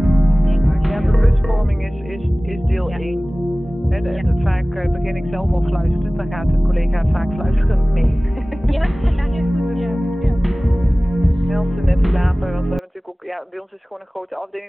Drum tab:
CC |------------------------------------------------|------------------------------------------------|------------------------------------------------|------------------------------------------------|
HH |x-----x-x-x-x-----o-----x-----x-----x-----x-----|------------------------------------------------|------------------------------------------------|------------------------------------------------|
SD |------------------------o--------r--------r-----|------------------------------------------------|------------------------------------------------|------------------------------------------------|
BD |------------------o-----------------o-----------|------------------------------------------------|------------------------------------------------|------------------------------------------------|

CC |------------------------------------------------|x-----------------------------------------------|------------------------------------------------|------------------------------------------------|
HH |------------------------------------------------|x-----x--x--x-----x-----x-----x-----x-----x--x--|x-----x--x--x-----x-----x-----x-----x-----x--x--|x-----x--x--x-----x-----x-----x-----x-----x--x--|
SD |------------------------------------------------|------------------------o-----------------------|------------------------o-----------------------|------------------------o-----------------------|
BD |------------------------------------------------|o-----------------o-----------o-----------------|------------------o-----------------o-----------|o-----------------o-----------o-----------------|